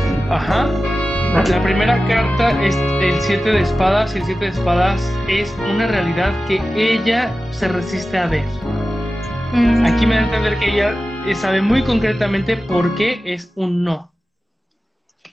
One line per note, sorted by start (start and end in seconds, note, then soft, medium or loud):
0.00 0.12 F#1 loud
0.00 0.46 D#3 medium
0.00 0.45 G#3 medium
0.00 0.48 G#3 medium
0.00 0.45 A#3 medium
0.00 0.28 C#4 medium
0.00 0.46 C#4 medium
0.00 0.28 F#4 medium
0.00 0.45 F#4 medium
0.00 0.47 F#4 medium
0.00 0.28 G#4 medium
0.00 0.29 A#4 medium
0.00 0.45 A#4 medium
0.00 0.20 C#5 loud
0.00 0.29 D#5 medium
0.13 0.45 G1 loud
0.47 1.12 G#1 loud
0.47 1.46 G#2 medium
0.47 4.51 G#3 medium
0.47 1.49 C#4 medium
0.47 0.55 D#4 medium
0.47 1.49 F4 medium
0.47 1.30 G#4 medium
0.47 1.31 C#5 loud
0.54 1.32 F4 loud
0.83 1.47 F4 medium
0.83 1.47 G#4 medium
0.83 1.47 C#5 loud
1.15 1.47 F1 medium
1.48 1.80 G#1 loud
1.48 2.48 G#2 medium
1.48 2.50 F#3 medium
1.48 2.50 C4 medium
1.48 2.50 D#4 medium
1.48 2.31 D#4 medium
1.48 2.49 D#4 medium
1.48 2.31 F#4 medium
1.48 2.49 F#4 medium
1.48 4.51 G#4 medium
1.48 2.32 G#4 medium
1.48 2.32 C5 medium
1.53 1.86 A#4 loud
1.53 1.58 F5 medium
1.59 2.36 F#5 medium
1.83 2.14 B1 medium
1.83 2.19 G#4 medium
2.17 2.49 C2 loud
2.22 2.54 C5 loud
2.49 3.15 C#2 loud
2.49 3.49 C#3 medium
2.49 4.52 F3 medium
2.49 4.52 C#4 medium
2.49 3.32 C#4 medium
2.49 3.33 F4 medium
2.49 3.33 G#4 medium
2.49 3.34 C6 medium
2.54 3.84 F4 medium
2.54 3.85 G#4 medium
2.54 3.85 C#5 loud
2.54 3.34 F5 medium
3.18 3.50 G#1 medium
3.52 3.84 F1 loud
3.52 4.34 C#4 medium
3.52 4.34 F4 medium
3.52 4.35 G#4 medium
3.52 3.60 D#5 medium
3.52 4.35 C6 medium
3.61 3.86 F5 loud
3.86 4.18 G#1 medium
3.86 4.19 F5 medium
4.20 4.52 A1 loud
4.20 4.53 A#5 medium
4.54 5.18 A#1 medium
4.54 5.53 A#2 medium
4.54 5.54 G#3 medium
4.54 5.36 A#3 medium
4.54 5.53 C#4 medium
4.54 5.36 F4 medium
4.54 5.53 F4 medium
4.54 6.56 G#4 medium
4.54 5.37 G#4 medium
4.54 5.55 C#5 medium
4.54 5.37 C#5 medium
4.54 6.56 F5 medium
4.54 6.56 A#5 medium
5.23 5.54 F1 medium
5.57 5.88 A#1 medium
5.57 6.55 A#2 medium
5.57 6.38 A#3 medium
5.57 5.92 D4 medium
5.57 6.38 F4 medium
5.57 5.92 F4 medium
5.57 6.39 G#4 medium
5.57 5.89 A#4 medium
5.57 6.57 D5 soft
5.57 6.40 D5 medium
5.92 6.22 C#2 medium
5.92 6.56 D4 medium
5.92 6.56 F4 medium
5.92 6.60 G#4 medium
6.25 6.56 D2 medium
6.57 7.22 D#2 medium
6.57 7.57 D#3 medium
6.57 7.39 A#3 medium
6.57 7.57 C#4 medium
6.57 7.40 D#4 medium
6.57 7.40 F#4 medium
6.57 8.61 A#4 medium
6.57 8.60 C#5 medium
6.57 7.41 C#5 medium
6.57 7.59 D#5 medium
6.57 8.60 F#5 medium
6.61 7.58 A#3 medium
6.61 7.36 F#4 medium
7.27 7.58 A#1 medium
7.60 7.93 G#1 medium
7.60 8.59 G#3 medium
7.60 8.41 A#3 medium
7.60 8.42 F#4 medium
7.60 8.42 G#4 medium
7.60 8.43 C#5 medium
7.60 8.61 G#5 soft
7.93 8.25 F#1 medium
7.93 8.26 D#5 medium
8.29 8.60 G1 medium
8.29 8.60 A#5 medium
8.61 9.26 G#1 loud
8.61 9.61 G#2 medium
8.61 9.44 G#3 medium
8.61 9.61 G#3 medium
8.61 9.44 C#4 medium
8.61 9.61 C#4 medium
8.61 9.62 G#4 medium
8.61 9.63 C#5 medium
8.61 9.62 F5 medium
8.65 9.45 F4 medium
8.65 9.63 F4 medium
8.65 9.45 C#5 medium
9.30 9.61 F1 medium
9.61 9.98 G#1 medium
9.61 10.62 G#2 medium
9.61 10.45 G#3 medium
9.61 10.45 D#4 medium
9.61 10.46 F#4 medium
9.61 12.67 G#4 medium
9.61 9.71 A#4 medium
9.61 10.64 D#5 soft
9.61 10.64 F#5 medium
9.61 12.67 C6 medium
9.66 10.63 D#4 medium
9.66 10.63 F#4 medium
9.66 10.68 A#4 medium
9.71 10.49 C5 medium
9.98 10.29 B1 medium
10.31 10.63 C2 medium
10.65 11.35 C#2 medium
10.65 11.65 C#3 medium
10.65 11.47 G#3 medium
10.65 11.48 C4 medium
10.65 11.99 C4 medium
10.65 10.73 E4 medium
10.65 11.99 F4 medium
10.65 12.03 G#4 medium
10.65 12.68 C5 medium
10.65 11.49 C5 medium
10.65 12.68 F5 medium
10.74 11.52 F4 medium
11.35 11.66 G#1 medium
11.66 12.00 F1 medium
11.66 12.49 C#3 medium
11.66 12.49 G#3 medium
11.66 12.50 F4 medium
11.66 12.50 C5 medium
12.02 12.33 B1 medium
12.36 12.67 C2 medium
12.68 13.02 C#2 medium
12.68 13.03 C#2 medium
12.68 13.01 G#3 medium
12.68 13.03 G#3 medium
12.68 13.01 C#4 medium
12.68 13.02 C#4 medium
12.68 13.01 F4 medium
12.68 13.02 F4 medium
12.68 13.01 G#4 medium
12.68 13.01 C#5 medium
12.68 13.02 C#5 medium
12.68 13.03 C6 medium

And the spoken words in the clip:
Ajá. La primera carta es el siete de espadas y el siete de espadas es una realidad que ella se resiste a ver. Mm. Aquí me da a entender que ella sabe muy concretamente por qué es un no.